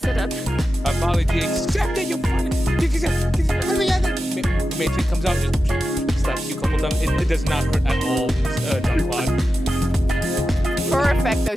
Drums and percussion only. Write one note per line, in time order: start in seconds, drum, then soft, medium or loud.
0.03 kick loud
0.03 closed hi-hat medium
0.19 closed hi-hat medium
0.31 open hi-hat medium
0.46 closed hi-hat medium
0.59 kick loud
0.59 snare loud
0.59 closed hi-hat medium
0.74 closed hi-hat medium
0.86 open hi-hat loud
1.02 closed hi-hat medium
1.14 kick loud
1.14 closed hi-hat medium
1.28 closed hi-hat soft
1.41 open hi-hat medium
1.56 closed hi-hat soft
1.69 kick loud
1.69 snare loud
1.69 closed hi-hat medium
1.83 closed hi-hat soft
1.96 open hi-hat medium
2.12 closed hi-hat medium
2.24 kick loud
2.24 closed hi-hat medium
2.39 closed hi-hat soft
2.51 kick medium
2.51 open hi-hat medium
2.66 closed hi-hat soft
2.79 kick loud
2.79 snare loud
2.79 closed hi-hat medium
2.94 closed hi-hat medium
3.06 open hi-hat medium
3.21 closed hi-hat medium
3.34 kick loud
3.34 closed hi-hat medium
3.49 closed hi-hat medium
3.62 open hi-hat loud
3.75 closed hi-hat medium
3.88 kick loud
3.88 snare loud
3.88 closed hi-hat medium
4.04 closed hi-hat medium
4.17 open hi-hat medium
4.31 closed hi-hat medium
4.44 kick loud
4.44 closed hi-hat medium
4.60 closed hi-hat medium
4.71 open hi-hat loud
4.87 closed hi-hat medium
4.99 kick loud
4.99 snare loud
4.99 closed hi-hat medium
5.15 closed hi-hat medium
5.26 open hi-hat medium
5.41 closed hi-hat soft
5.54 kick loud
5.54 closed hi-hat medium
5.69 closed hi-hat medium
5.81 open hi-hat medium
5.97 closed hi-hat medium
6.09 kick loud
6.09 snare loud
6.09 closed hi-hat medium
6.24 closed hi-hat medium
6.37 open hi-hat medium
6.52 closed hi-hat medium
6.64 kick loud
6.64 closed hi-hat medium
6.79 closed hi-hat medium
6.91 kick medium
6.91 open hi-hat loud
7.07 closed hi-hat soft
7.18 kick loud
7.18 snare loud
7.18 closed hi-hat medium
7.34 closed hi-hat medium
7.46 open hi-hat medium
7.61 closed hi-hat medium
7.73 kick loud
7.73 closed hi-hat medium
7.89 snare soft
7.89 closed hi-hat soft
8.01 open hi-hat loud
8.17 closed hi-hat medium
8.29 kick loud
8.29 snare loud
8.29 closed hi-hat medium
8.45 closed hi-hat medium
8.45 high tom soft
8.57 open hi-hat loud
8.57 mid tom medium
8.71 closed hi-hat soft
8.71 mid tom medium
8.84 kick loud
8.84 closed hi-hat medium
8.99 closed hi-hat medium
8.99 high conga medium
9.12 open hi-hat loud
9.27 closed hi-hat medium
9.38 kick loud
9.38 snare loud
9.38 closed hi-hat medium
9.38 high conga medium
9.54 closed hi-hat medium
9.66 open hi-hat medium
9.82 closed hi-hat medium
9.82 high conga medium
9.94 kick loud
9.94 closed hi-hat medium
10.09 closed hi-hat soft
10.22 open hi-hat medium
10.22 high conga medium
10.37 closed hi-hat medium
10.37 low conga medium
10.49 kick loud
10.49 snare loud
10.49 closed hi-hat medium
10.64 closed hi-hat medium
10.77 open hi-hat loud
10.77 high conga medium
10.92 closed hi-hat medium
10.92 low conga medium
11.04 kick loud
11.04 closed hi-hat medium
11.19 closed hi-hat soft
11.19 high conga loud
11.32 kick medium
11.32 open hi-hat loud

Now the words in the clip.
set up. Apology accepted, you fucking. You just, just, let me out there. Ma- The matron comes out, just slaps you a couple times. It, it does not hurt at all, uh, Jean Claude. For effect, though,